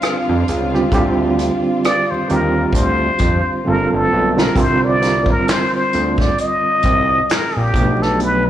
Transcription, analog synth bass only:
0.29 0.44 F2 medium
0.49 0.85 C#2 medium
0.93 1.51 D2 loud
2.11 2.18 D#2 soft
2.31 2.67 D#2 medium
2.74 3.11 D2 loud
3.21 3.41 F2 medium
3.67 3.87 G1 medium
3.93 4.08 G1 medium
4.13 4.49 B1 medium
4.57 5.30 C2 loud
5.94 6.30 D2 medium
6.85 7.21 C2 loud
7.57 7.71 A#1 medium
7.75 8.49 B1 loud

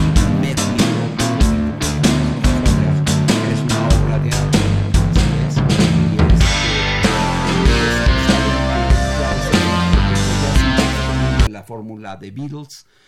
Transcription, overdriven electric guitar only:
0.00 0.14 D#3 medium
0.00 0.14 C4 medium
0.17 0.53 D#3 medium
0.17 0.53 A#3 medium
0.57 0.77 D#3 medium
0.57 0.77 A#3 medium
0.79 1.16 D#3 medium
0.79 1.16 C4 medium
1.20 1.39 D#3 medium
1.20 1.39 C4 medium
1.41 1.78 D3 medium
1.41 1.78 A3 medium
1.82 2.01 D3 medium
1.82 2.02 A3 medium
2.04 2.41 D3 medium
2.04 2.41 B3 medium
2.44 2.64 D3 medium
2.44 2.64 B3 medium
2.66 3.03 D3 medium
2.66 3.03 A3 medium
3.07 3.26 D3 medium
3.07 3.27 A3 medium
3.28 3.65 D3 medium
3.28 3.66 B3 medium
3.70 3.89 D3 medium
3.70 3.89 B3 medium
3.92 4.28 G2 medium
3.92 4.28 D3 medium
4.32 4.51 G2 medium
4.32 4.52 D3 medium
4.54 4.91 G2 medium
4.54 4.91 E3 medium
4.95 5.14 G2 medium
4.95 5.14 E3 medium
5.17 5.53 G2 medium
5.17 5.53 D3 medium
5.58 5.77 G2 medium
5.58 5.77 D3 medium
5.79 6.15 G2 medium
5.79 6.16 E3 medium
6.19 6.39 G2 medium
6.19 6.39 E3 medium
6.41 7.03 G2 medium
7.04 7.65 F2 loud
7.66 8.06 A#2 loud
8.07 9.31 C3 medium
9.32 9.49 G2 medium
9.54 9.93 F3 loud
9.94 10.55 G2 medium
10.56 11.39 C3 medium
11.39 11.47 G2 medium

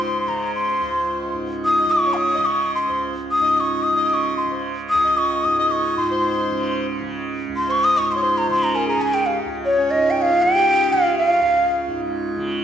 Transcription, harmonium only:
0.00 0.68 C5 medium
0.69 1.48 C5 soft
1.79 2.00 D#5 medium
2.02 2.07 D#5 soft
2.07 2.35 C#5 medium
2.34 2.91 D#5 medium
2.88 3.14 C5 soft
3.42 3.93 D#5 medium
3.96 4.52 D#5 medium
4.51 4.76 C5 soft
5.04 5.57 D#5 medium
5.59 6.08 D#5 medium
6.11 6.86 C5 medium
7.69 7.96 C5 medium
7.96 8.15 D#5 medium
8.16 8.22 C#5 medium
8.22 8.75 C5 medium
8.74 8.87 A#4 medium
8.87 9.12 G#4 medium
9.14 9.25 G#4 medium
9.27 9.50 G4 soft
9.77 10.30 C#4 medium
10.28 10.54 F4 medium
10.55 11.06 G4 medium
11.05 11.28 F4 medium
11.29 12.01 F4 medium

